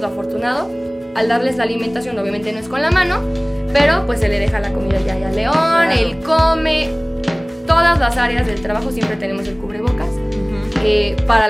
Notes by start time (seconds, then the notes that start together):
Already playing: B3 E4 A4 C#5
1.17 F#3 B3
1.21 E4 A4
2.92 G1 B3 E4 A4, kick, closed hi-hat
2.96 C#5
3.36 closed hi-hat
3.76 A1 B3, closed hi-hat
3.80 E4 A4 C#5, snare
4.22 G1, kick, closed hi-hat
4.46 kick, closed hi-hat
4.63 F#1 F#3 B3 E4, closed hi-hat
4.68 A4 C#5
4.91 kick
4.96 snare
5.09 closed hi-hat
5.34 closed hi-hat
5.53 snare, closed hi-hat
5.96 F#1, kick, closed hi-hat
6.37 E1 B3 E4, kick, closed hi-hat
6.42 A4 B4
6.51 C#5
6.83 closed hi-hat
7.24 closed hi-hat
7.28 snare
7.70 F#1, kick, closed hi-hat
7.94 kick, closed hi-hat
8.12 D1 F#3 B3, closed hi-hat
8.16 E4 A4
8.39 kick
8.44 snare
8.57 closed hi-hat
8.82 closed hi-hat
9.01 snare, closed hi-hat
9.44 D1, closed hi-hat
9.86 G1 A3 D4 G4 A4, kick, closed hi-hat
9.96 B4
10.32 closed hi-hat
10.72 A1 B3 E4 A4, closed hi-hat
10.76 C5, snare
10.83 C#5
11.18 G1, kick, closed hi-hat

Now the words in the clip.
lo afortunado. Al darles la alimentación, obviamente no es con la mano, pero pues se le deja la comida ya al león, Claro. él come. Todas las áreas del trabajo siempre tenemos el cubrebocas eh, para